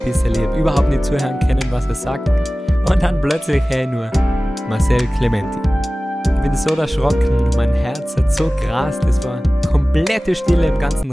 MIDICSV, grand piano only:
0, 0, Header, 1, 2, 480
1, 0, Start_track
1, 0, Key_signature, 1, "minor"
1, 0, Tempo, 845070
1, 435, Time_signature, 4, 2, 24, 8
1, 6264, End_track
2, 0, Start_track
2, 0, Title_t, "Grand piano"
2, 0, Program_c, 0, 0
2, 0, Control_c, 0, 64, 127
2, 0, Note_on_c, 0, 55, 70
2, 0, Note_on_c, 0, 60, 64
2, 0, Note_on_c, 0, 63, 64
2, 0, Note_on_c, 0, 65, 64
2, 0, Note_on_c, 0, 70, 60
2, 0, Note_on_c, 0, 72, 76
2, 62, Note_off_c, 0, 55, 0
2, 65, Note_off_c, 0, 60, 0
2, 69, Note_off_c, 0, 63, 0
2, 72, Note_off_c, 0, 65, 0
2, 94, Note_off_c, 0, 72, 0
2, 181, Note_on_c, 0, 55, 69
2, 188, Note_on_c, 0, 60, 64
2, 195, Note_on_c, 0, 63, 62
2, 202, Note_on_c, 0, 65, 62
2, 208, Note_off_c, 0, 70, 0
2, 208, Note_on_c, 0, 70, 76
2, 366, Note_off_c, 0, 55, 0
2, 369, Note_off_c, 0, 60, 0
2, 373, Note_off_c, 0, 63, 0
2, 376, Note_off_c, 0, 65, 0
2, 380, Note_off_c, 0, 70, 0
2, 420, Note_on_c, 0, 54, 93
2, 428, Note_on_c, 0, 59, 83
2, 434, Note_on_c, 0, 62, 81
2, 441, Control_c, 0, 64, 0
2, 441, Note_on_c, 0, 64, 85
2, 448, Note_on_c, 0, 69, 101
2, 541, Control_c, 0, 64, 127
2, 948, Note_off_c, 0, 54, 0
2, 952, Note_off_c, 0, 59, 0
2, 955, Note_off_c, 0, 62, 0
2, 958, Note_off_c, 0, 64, 0
2, 961, Note_off_c, 0, 69, 0
2, 1141, Note_on_c, 0, 54, 73
2, 1149, Note_on_c, 0, 59, 64
2, 1155, Note_on_c, 0, 62, 65
2, 1163, Note_on_c, 0, 64, 64
2, 1169, Note_on_c, 0, 69, 78
2, 1840, Note_off_c, 0, 54, 0
2, 1844, Note_off_c, 0, 59, 0
2, 1847, Note_off_c, 0, 62, 0
2, 1851, Note_off_c, 0, 64, 0
2, 1854, Note_off_c, 0, 69, 0
2, 2341, Note_on_c, 0, 55, 92
2, 2348, Note_on_c, 0, 60, 86
2, 2355, Note_on_c, 0, 62, 86
2, 2362, Control_c, 0, 64, 0
2, 2362, Note_on_c, 0, 64, 86
2, 2369, Note_on_c, 0, 69, 101
2, 2471, Control_c, 0, 64, 127
2, 2868, Note_off_c, 0, 55, 0
2, 2872, Note_off_c, 0, 60, 0
2, 2875, Note_off_c, 0, 62, 0
2, 2879, Note_off_c, 0, 64, 0
2, 2882, Note_off_c, 0, 69, 0
2, 3062, Note_on_c, 0, 55, 72
2, 3069, Note_on_c, 0, 60, 69
2, 3075, Note_on_c, 0, 62, 67
2, 3082, Note_on_c, 0, 64, 65
2, 3090, Note_on_c, 0, 69, 77
2, 3422, Note_off_c, 0, 55, 0
2, 3425, Note_off_c, 0, 60, 0
2, 3428, Note_off_c, 0, 62, 0
2, 3432, Note_off_c, 0, 64, 0
2, 3436, Note_off_c, 0, 69, 0
2, 3544, Note_on_c, 0, 55, 68
2, 3550, Note_on_c, 0, 60, 66
2, 3558, Note_on_c, 0, 62, 63
2, 3564, Note_on_c, 0, 64, 63
2, 3571, Note_on_c, 0, 69, 74
2, 3903, Note_off_c, 0, 55, 0
2, 3906, Note_off_c, 0, 60, 0
2, 3910, Note_off_c, 0, 62, 0
2, 3913, Note_off_c, 0, 64, 0
2, 3916, Note_off_c, 0, 69, 0
2, 4022, Note_on_c, 0, 55, 80
2, 4029, Note_on_c, 0, 60, 76
2, 4036, Note_on_c, 0, 62, 73
2, 4043, Control_c, 0, 64, 0
2, 4043, Note_on_c, 0, 65, 70
2, 4049, Note_on_c, 0, 70, 87
2, 4131, Control_c, 0, 64, 127
2, 4800, Note_off_c, 0, 55, 0
2, 4804, Note_off_c, 0, 60, 0
2, 4807, Note_off_c, 0, 62, 0
2, 4811, Note_off_c, 0, 65, 0
2, 4814, Note_off_c, 0, 70, 0
2, 4983, Note_on_c, 0, 55, 73
2, 4990, Note_on_c, 0, 60, 62
2, 4997, Note_on_c, 0, 62, 65
2, 5004, Note_on_c, 0, 65, 67
2, 5011, Note_on_c, 0, 72, 75
2, 5681, Note_off_c, 0, 55, 0
2, 5685, Note_off_c, 0, 60, 0
2, 5688, Note_off_c, 0, 62, 0
2, 5692, Note_off_c, 0, 65, 0
2, 5695, Note_off_c, 0, 72, 0
2, 5943, Note_on_c, 0, 55, 82
2, 5949, Note_on_c, 0, 60, 69
2, 5956, Note_on_c, 0, 63, 73
2, 5962, Control_c, 0, 64, 0
2, 5963, Note_on_c, 0, 65, 70
2, 5970, Note_on_c, 0, 69, 69
2, 6002, Note_off_c, 0, 69, 0
2, 6007, Note_on_c, 0, 70, 90
2, 6066, Control_c, 0, 64, 127
2, 6264, Note_off_c, 0, 55, 0
2, 6264, Note_off_c, 0, 60, 0
2, 6264, Note_off_c, 0, 63, 0
2, 6264, Note_off_c, 0, 65, 0
2, 6264, Note_off_c, 0, 70, 0
2, 6264, End_track
0, 0, End_of_file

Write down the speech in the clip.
bisschen, ich hab überhaupt nicht zuhören können, was er sagt. Und dann plötzlich hey nur Marcel Clementi. Ich bin so erschrocken, mein Herz hat so grast, es war komplette Stille im ganzen